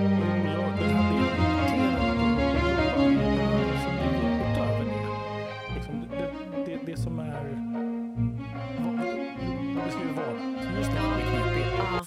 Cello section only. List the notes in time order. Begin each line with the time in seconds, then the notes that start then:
Already playing: G3
0.17 F3
0.36 G3
0.76 G#3
1.16 C4
1.36 D#4
1.57 C#4
1.76 C4
1.97 A#3
2.36 C#4
2.57 F4
2.76 D#4
2.96 C#4
3.16 G#3
3.58 C4
3.79 C#4
3.99 C4
4.21 A#3
4.42 A#3
4.85 G#3
5.70 F3
5.91 A#3
6.11 C#4
6.33 D#4
6.53 C#4
6.74 C4
6.94 A#3
8.17 A#3
8.37 C#4
8.57 C4
8.77 A#3
8.97 F4
9.17 C#4
9.37 C4
9.57 C#4
9.77 D#4
9.97 C4
10.17 A#3
10.36 C4
10.56 C4
10.75 C#4
10.95 D#4
11.16 F#4
11.35 F4
11.55 F#4
11.75 F4
11.95 G#4